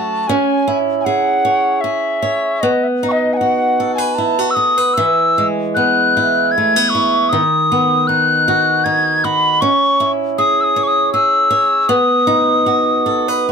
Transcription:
Already playing: F#3 A3 C#4 F#4 A5
0.28 C#4 G#5
0.68 E4
1.01 G#5
1.05 G#4 F#5
1.45 C#5
1.81 G#4 E5
2.22 C#5
2.61 B3 D#5
2.84 E5
3.03 D#4
3.09 D#5 C#6
3.33 F#5 G#5
3.41 F#4
3.80 A4
3.95 B4 G#5
4.15 E4 A5
4.39 F#4
4.50 E6
4.55 A4 D#6
4.78 B4
4.94 E3 E6
5.38 G#3
5.75 B3 F#6
6.17 E4
6.51 G#6
6.58 A3
6.76 B3
6.89 C#6
6.95 E4
7.29 D#3 D#6
7.72 B3
8.07 D#4 F#6
8.48 F#4
8.84 D#4 G#6
9.24 F#4 B5
9.61 C#4 C#6
10.00 E4
10.38 G#4 D#6
10.61 D#6 E6
10.76 C#5
10.84 C#6
10.88 D#6
11.13 G#4 E6
11.51 C#5
11.88 B3 D#6
12.27 D#4
12.66 F#4
13.06 A4
13.28 B4

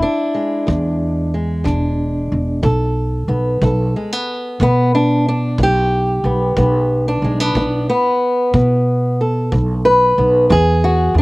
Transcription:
Already playing: E2 G#3 E4
0.02 D4
0.34 G#3
0.67 E2, kick
1.34 G#3
1.64 E1 E2 D4, kick
2.32 E1
2.63 B1 B2 A4, kick
3.28 B1 B3
3.62 B1 B2 A4, kick
3.96 G#3
4.12 B3
4.60 B2 B3, kick
4.95 D4
5.28 D4
5.58 B1 B2, kick
5.63 G4
6.24 B1 B3
6.56 B1 B2 B3, kick
7.08 D4
7.22 B1 G#3
7.40 B3 D4
7.55 B1 B2, kick
7.89 B3
8.54 B2, kick
9.21 A4
9.52 B1 B2, kick
9.85 B4
10.18 B1 B3
10.50 E2 G#4, kick
10.84 F#4
11.14 E2 D4

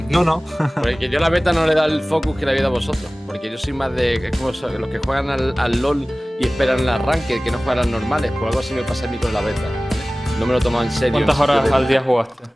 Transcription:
Already playing: D2 D3 G3 G4 B4 E5
0.14 kick, snare
0.50 D5
0.84 G1 G3 D5, kick, floor tom
1.19 floor tom
1.36 floor tom
1.52 C4 C5, kick, snare
1.88 G2 D5
2.23 G2 F5, kick, floor tom
2.58 G3, floor tom
2.75 floor tom
2.93 kick, snare
3.30 D5
3.63 F1 F3 A4, kick, floor tom
3.98 floor tom
4.16 floor tom
4.33 C4 E4, kick, snare
4.68 C2 A4
5.03 C2 A4, kick, floor tom
5.38 F3, floor tom
5.56 floor tom
5.73 kick, snare
6.09 A4
6.42 C2 C3 D3 G3 C4 D4 G4 C5, kick, floor tom, shaker
6.61 D5
6.78 C5, floor tom, shaker
6.96 G5
7.12 G3 C4 D4 C5, kick, snare, floor tom, shaker
7.17 G4
7.31 C6
7.48 C4 D4 G4 C5, floor tom, shaker
7.66 D5
7.83 G2 G3 C4 D4 G4, kick, floor tom, shaker
8.01 G5
8.18 C5, floor tom, shaker
8.36 C6
8.52 G3 C4 D4 G4 C5, kick, snare, floor tom, shaker
8.71 D5
8.87 D4 G4 C5, floor tom, shaker
8.91 C4
9.04 G5
9.21 G1 G2 D3 A3 B3 D4 A4, kick, floor tom, shaker
9.25 G4
9.39 B4
9.56 A4, floor tom, shaker
9.74 G5
9.91 A3 B3 D4 A4, kick, snare, floor tom, shaker
9.95 G4
10.08 A5
10.26 B3 D4 G4 A4, floor tom, shaker
10.30 A3
10.44 B4
10.60 D2 A3 B3 D4, kick, floor tom, shaker
10.65 G4
10.78 G5
10.96 A4, floor tom, shaker
11.14 A5
11.30 A3 B3 D4 G4 A4, kick, snare, floor tom, shaker
11.48 B4
11.64 A3 B3 D4 G4 A4, floor tom, shaker
11.82 G5

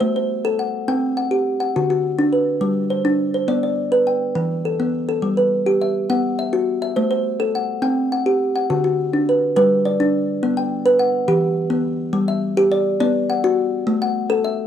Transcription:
Already playing: E5
0.00 A3 C5
0.16 C5
0.45 A4
0.59 F#5
0.88 C4 G5
1.17 F#5
1.31 G4
1.60 F#5
1.76 D3 F#4
1.90 F#4
2.19 D4
2.33 B4
2.61 G3
2.90 C5
3.05 D4
3.34 C5
3.48 B3 D5
3.63 D5
3.92 B4
4.07 G5
4.35 E3
4.65 A4
4.80 B3
5.09 A4
5.22 G3
5.37 B4
5.66 G4
5.81 E5
6.10 B3 F#5
6.39 E5
6.53 F#4
6.82 E5
6.96 A3 C5
7.11 C5
7.40 A4
7.55 F#5
7.82 C4 G5
8.12 F#5
8.26 G4
8.56 F#5
8.70 D3 F#4
8.84 F#4
9.13 D4
9.29 B4
9.56 G3 B4
9.85 D5
10.00 D4
10.43 B3
10.57 G5
10.86 B4
10.99 F#5
11.28 E3 G4
11.70 B3
12.13 G3
12.28 E5
12.57 G4
12.72 D5
13.00 B3 D5
13.30 F#5
13.44 F#4
13.87 A3
14.02 F#5
14.30 A4
14.45 E5

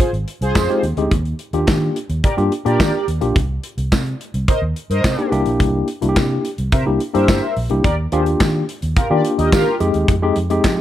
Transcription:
0.00 F4 G#4 C5
0.13 G#1, closed hi-hat
0.28 closed hi-hat
0.41 C2 F4 G#4 C5, closed hi-hat
0.55 F2, kick, snare, clap, tambourine
0.69 G#3 C4 D#4 G4, closed hi-hat
0.83 D#2, closed hi-hat
0.97 D2 G#3 C4 D#4 G4, closed hi-hat
1.11 D#2, kick, closed hi-hat
1.25 closed hi-hat
1.39 closed hi-hat
1.53 D#2 A#3 D4 F4 G4, closed hi-hat
1.67 D#3, kick, snare, clap, tambourine
1.96 closed hi-hat
2.09 D#2, closed hi-hat
2.23 G4 A#4 D5, kick, closed hi-hat
2.37 G2 A#3 D4 F4 G4, closed hi-hat
2.52 closed hi-hat
2.65 A#2 A#3 D4 F4 G4 A#4 D5, closed hi-hat
2.80 D#3, kick, snare, clap, tambourine
3.08 D#2, closed hi-hat
3.21 A#1 A#3 D4 F4 G4, closed hi-hat
3.36 C2, kick, closed hi-hat
3.64 closed hi-hat
3.77 C2, closed hi-hat
3.92 C3, kick, snare, clap, tambourine
4.06 closed hi-hat
4.21 closed hi-hat
4.34 C2, closed hi-hat
4.48 A#4 C5 D#5, kick, closed hi-hat
4.62 D#2
4.76 closed hi-hat
4.90 G2 A#4 C5 D#5, closed hi-hat
5.04 C3, kick, snare, clap, tambourine
5.18 A#3 D4 D#4 G4, closed hi-hat
5.31 C2 A#3 D4 E4 G4, closed hi-hat
5.46 A#1, closed hi-hat
5.60 C2, kick, closed hi-hat
5.88 closed hi-hat
6.01 C2 A#3 D4 E4 F#4, closed hi-hat
6.09 G4
6.16 C3, kick, snare, clap, tambourine
6.45 closed hi-hat
6.58 C2, closed hi-hat
6.72 C3 A#4 C5 E5, kick, closed hi-hat
6.86 C2 A#3 D4 E4 G4
7.00 closed hi-hat
7.14 G2 A#3 D4 E4 G4 A#4 C5 E5, closed hi-hat
7.28 G1, kick, snare, clap, tambourine
7.57 A#1, open hi-hat
7.70 C2 A#3 D4 E4 G4, closed hi-hat
7.83 D#2 G4 A#4 D5, kick, closed hi-hat
8.12 D#2 A#3 D4 F4 G4 G#4 C5, closed hi-hat
8.26 closed hi-hat
8.40 D#3, kick, snare, clap, tambourine
8.69 closed hi-hat
8.82 D#2, closed hi-hat
8.96 F4 G4 A#4, kick, closed hi-hat
9.10 D#3 A#3 D4 F4 G4 A#4 D5
9.25 closed hi-hat
9.38 D#2 G4 A#4 D#5, closed hi-hat
9.52 D#3 F4 G4 A#4, kick, snare, clap, tambourine
9.80 F2 G#3 C4 D#4 G4, closed hi-hat
9.94 D#2, closed hi-hat
10.08 F2, kick, closed hi-hat
10.22 G#3 C4 D#4 G4
10.36 F2, closed hi-hat
10.50 G#3 C4 D#4 G4, closed hi-hat
10.64 F3, kick, snare, clap, tambourine

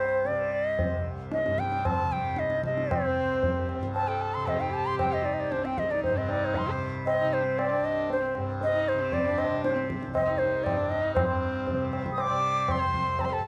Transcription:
Already playing: C2 G2 C3 C5
0.25 D5, tabla tin
0.30 C3
0.52 D5
0.66 D#5
0.79 tabla tin, tabla ge
0.89 C2
1.32 D#5, tabla te
1.46 G2, tabla te
1.58 G5, tabla ke
1.72 tabla te
1.85 A5, tabla na, tabla ge
2.04 C3
2.11 G5, tabla ge
2.36 D#5, tabla te
2.50 tabla te
2.63 C3 D#5, tabla ke
2.77 tabla te
2.91 C5, tabla na, tabla ge
3.02 C4
3.21 C2
3.43 tabla tin, tabla ge
3.69 tabla na
3.79 G2, tabla ke
3.95 A5, tabla na
4.07 A4 G5
4.21 A5
4.34 C3 C6
4.47 D#5, tabla na, tabla ge
4.59 D#4 G5
4.71 G4 A5
4.86 C6
4.93 C3
4.99 G5, tabla na, tabla ge
5.09 G4
5.13 D#5
5.23 D#4 D5
5.34 D#5
5.40 D5
5.51 C2 D4 C5, tabla te
5.64 C4 G5, tabla te
5.78 D#5, tabla ke
5.90 D#4 D5, tabla te
6.04 C5, tabla tin, tabla ge
6.10 G2
6.16 C4 D#5
6.27 D#4 D5 D#5, tabla na
6.45 C5
6.54 C6, tabla tin, tabla ge
6.66 C3 C5
7.06 D#5, tabla na
7.21 C3 D#4
7.33 C5
7.40 D4
7.45 C4
7.58 D5, tabla na
7.70 D4
7.79 C2
7.85 D#5
8.10 C5, tabla tin
8.21 C4
8.35 G2, tabla na
8.61 D#5, tabla tin
8.74 D#4
8.88 C5
8.94 C3
9.00 C4
9.12 D5, tabla tin, tabla ge
9.26 D4
9.38 D#5, tabla na
9.51 C3
9.64 C5, tabla te
9.75 C4, tabla te
9.90 tabla ke
10.03 C2, tabla te
10.15 D#5, tabla na, tabla ge
10.26 D#4
10.38 C5, tabla te
10.64 G2 D5, tabla na, tabla ge
10.77 D4
10.89 D#5, tabla te
11.02 D#4
11.14 G2 C5, tabla na, tabla ge
11.29 C4
11.67 tabla tin, tabla ge
11.73 C3
11.93 tabla na
12.06 tabla ke
12.12 D#6
12.18 D6, tabla na
12.29 C3 D5
12.68 C6, tabla na, tabla ge
12.80 C5
12.85 C2
12.94 tabla ge
13.19 A5, tabla na, tabla ge
13.25 C6
13.31 A4 A5
13.40 G2 A4

